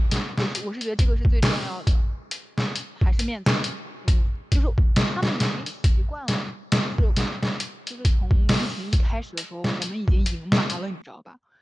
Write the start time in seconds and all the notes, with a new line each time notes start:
0.11 snare, closed hi-hat
0.38 snare
0.55 closed hi-hat
0.81 closed hi-hat
0.99 kick, closed hi-hat
1.25 kick
1.42 snare, open hi-hat
1.87 kick, closed hi-hat
2.31 closed hi-hat
2.58 snare
2.76 closed hi-hat
3.01 kick
3.19 closed hi-hat
3.46 snare
3.64 closed hi-hat
4.08 kick, closed hi-hat
4.52 kick, closed hi-hat
4.78 kick
4.96 snare, closed hi-hat
5.23 snare
5.40 snare, closed hi-hat
5.66 closed hi-hat
5.84 kick, closed hi-hat
6.28 snare, closed hi-hat
6.72 snare, closed hi-hat
6.98 kick
7.16 snare, closed hi-hat
7.43 snare
7.60 closed hi-hat
7.87 closed hi-hat
8.05 kick, closed hi-hat
8.31 kick
8.49 snare, open hi-hat
8.93 kick, closed hi-hat
9.38 closed hi-hat
9.64 snare
9.82 closed hi-hat
10.08 kick
10.26 closed hi-hat
10.52 snare
10.70 closed hi-hat